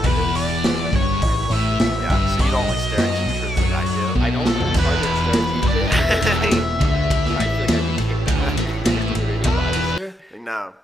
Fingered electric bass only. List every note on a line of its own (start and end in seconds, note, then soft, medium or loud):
0.04 0.88 E1 medium
0.93 1.20 G1 medium
1.22 1.49 A1 medium
1.50 1.78 A1 medium
1.80 2.08 A1 medium
2.09 2.64 G1 medium
2.69 2.96 B1 medium
2.98 3.25 F#2 medium
3.26 3.54 B1 medium
3.58 4.12 F#2 medium
4.16 4.71 B1 medium
4.74 5.59 E1 medium
5.63 5.90 G1 medium
5.92 6.20 E1 medium
6.22 6.49 E1 medium
6.51 6.79 E1 medium
6.80 7.35 D2 medium
7.40 7.67 A1 medium
7.69 7.96 E2 medium
7.98 8.26 A1 medium
8.28 8.55 D2 medium
8.56 8.84 A1 medium
8.86 9.13 A1 medium
9.15 9.43 A1 medium
9.45 9.98 E1 medium